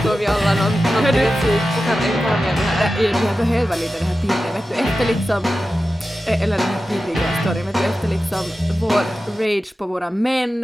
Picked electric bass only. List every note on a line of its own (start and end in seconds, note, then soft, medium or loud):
0.41 0.54 A1 medium
0.54 0.68 A1 medium
0.69 0.82 A1 medium
0.83 0.97 A1 medium
0.98 1.11 A1 medium
1.13 1.40 C2 loud
1.41 1.95 A1 loud
1.98 2.25 C2 medium
2.27 2.40 A1 medium
2.41 2.55 D2 medium
2.55 2.78 A1 medium
2.81 3.05 G1 medium
3.12 3.35 G2 medium
3.41 3.63 E2 medium
3.69 3.92 A1 medium
4.00 4.22 E2 loud
4.28 4.72 A2 medium
4.86 5.08 A1 medium
5.15 5.37 G1 medium
5.42 5.65 G2 medium
5.71 5.93 E2 medium
6.00 6.22 A1 medium
6.29 6.51 E2 medium
6.57 7.02 A2 medium
7.16 7.38 A1 medium
7.45 7.67 G1 medium
7.74 7.96 G2 medium
8.01 8.24 E2 medium
8.30 8.53 A1 medium
8.59 8.81 E2 medium
8.88 9.33 A2 medium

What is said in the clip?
Får vi alla någon, någonting att suga på kar- en karamell här. Det, jag behöver lite det här pirret, vet du, efter liksom eh, eller den här pirriga storyn, vet du, efter liksom vårt rage på våra män,